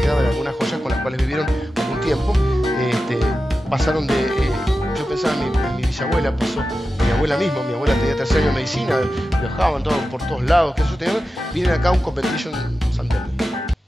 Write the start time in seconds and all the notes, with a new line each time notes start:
Already playing: A#4
0.02 C2 C3 G3, muted clean electric guitar stroke, kick, closed hi-hat
0.17 G3 A#3 D#4 G4
0.31 D#4 A#4, muted clean electric guitar stroke, closed hi-hat
0.46 muted clean electric guitar stroke, muted upright bass stroke
0.60 C3 G3, muted clean electric guitar stroke, snare, clap, closed hi-hat
0.74 D4 D#4 A#4, muted clean electric guitar stroke
0.89 D#2 G3 A#3 D#4 G4 A#4, kick, closed hi-hat
1.04 muted clean electric guitar stroke
1.18 muted clean electric guitar stroke, kick, closed hi-hat
1.32 G3 A#3 D#4 G4
1.47 D#2 D4 D#4 A#4, muted clean electric guitar stroke, kick, closed hi-hat
1.61 muted clean electric guitar stroke
1.76 C3 G3 F4, muted clean electric guitar stroke, snare, clap, closed hi-hat
1.91 A#1 G3 A#3 D#4 A4
1.96 G4
2.05 A#1 D4 D#4 A#4, muted clean electric guitar stroke, open hi-hat
2.10 E4
2.15 F4, muted clean electric guitar stroke
2.20 B1 D#4 A#4
2.34 C2 C3 G3 G4, kick, closed hi-hat
2.53 F#4
2.63 G3 A#3 D#4 G4 A#4, closed hi-hat
2.73 F4
2.79 muted upright bass stroke
2.92 C3 G3 F4, muted clean electric guitar stroke, snare, clap, closed hi-hat
3.06 D4 D#4 A#4, muted clean electric guitar stroke
3.12 G4
3.20 C2 G3 A#3 D#4 G4 A#4, kick, closed hi-hat
3.32 D#4, muted clean electric guitar stroke
3.50 D#4 A#4, muted upright bass stroke, kick, closed hi-hat
3.65 C3 G3, muted clean electric guitar stroke
3.79 G3 A#3 D4 D#4 G4 A#4, kick, closed hi-hat
3.94 C2, muted clean electric guitar stroke
4.08 C2 C3 G3 A#3 D#4 F4 A4, snare, clap, closed hi-hat
4.29 G4
4.37 F#1 D4 D#4 A#4, muted clean electric guitar stroke, kick, open hi-hat
4.48 F4 A4
4.52 G3 A#3 D#4 A#4
4.66 G1 G2 D3 G4, muted clean electric guitar stroke, kick, closed hi-hat
4.81 F3 A#3 D4 G4
4.88 A#4
4.95 F4 A4, muted clean electric guitar stroke, closed hi-hat
5.07 F#4
5.11 muted upright bass stroke, muted clean electric guitar stroke
5.25 G2 D3 F4, muted clean electric guitar stroke, muted upright bass stroke, snare, clap, closed hi-hat
5.39 G2 A#3 F4 A4, muted clean electric guitar stroke
5.45 G4
5.54 F3 A#3 D4 F4 G4 A4, kick, closed hi-hat
5.63 F4
5.69 G2, muted clean electric guitar stroke
5.83 muted clean electric guitar stroke, kick, closed hi-hat
5.98 F3 A#3 D4 G4
6.11 C2 A#3 F4 A4, muted clean electric guitar stroke, kick, closed hi-hat
6.28 muted clean electric guitar stroke
6.41 G2 D3, muted clean electric guitar stroke, snare, clap, closed hi-hat
6.57 D2 F3 A#3 D4 A4
6.69 F1 A#3 F4 A4, muted clean electric guitar stroke, open hi-hat
6.85 F#1 F4 A4, muted clean electric guitar stroke
6.99 G1 G2 D3 F3 A#3 D4 G4, kick, snare, crash
7.31 D4
7.86 G1 F3 A#3 D4 F4 G4 A#4, kick, snare
8.30 G1 G2 D3 F3 A#3 D4 G4, kick, snare, crash
8.45 F4
8.59 D4
8.74 F4, mid tom
8.88 G4, mid tom
9.03 floor tom
9.17 floor tom
9.32 F1 D#3 A3 C4 G4, kick, closed hi-hat
9.61 kick, closed hi-hat
9.75 G1, muted clean electric guitar stroke
9.90 D#3 A3 C4 G4, snare, clap, closed hi-hat
10.05 muted clean electric guitar stroke
10.19 C2 D#3 A3 C4 G4, closed hi-hat
10.34 muted clean electric guitar stroke
10.48 muted clean electric guitar stroke, kick, closed hi-hat
10.63 muted upright bass stroke
10.77 C2 D#3 A3 C4 A4, kick, closed hi-hat
10.92 muted clean electric guitar stroke
11.06 muted clean electric guitar stroke, snare, clap, closed hi-hat
11.21 F2, muted clean electric guitar stroke
11.35 D#3 A3 C4 G4, open hi-hat
11.51 A1, muted clean electric guitar stroke
11.65 A#1 G#3 C4 D4 G4, kick, closed hi-hat
11.94 kick, closed hi-hat
12.09 C2, muted clean electric guitar stroke
12.23 G#3 C4 D4 G4, snare, clap, closed hi-hat
12.38 muted clean electric guitar stroke
12.52 A#1 G#3 C4 D4 G#4, closed hi-hat
12.66 muted clean electric guitar stroke
12.81 A#1, muted clean electric guitar stroke, kick, closed hi-hat
13.09 G#3 C4 D4 G#4, kick, closed hi-hat
13.24 C2, muted clean electric guitar stroke
13.40 muted clean electric guitar stroke, snare, clap, closed hi-hat
13.52 G#3 C4 D4 G4
13.68 muted clean electric guitar stroke, kick, open hi-hat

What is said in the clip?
quedaba eran algunas joyas con las cuales vivieron algún tiempo. Este, pasaron de, eh, yo pensaba en mi, bisabuela, pasó, y mi abuela mismo, mi abuela tenía tercer año de medicina, viajaban todo, por todos lados, que eso tenía, vienen acá a un conventillo en San Telmo,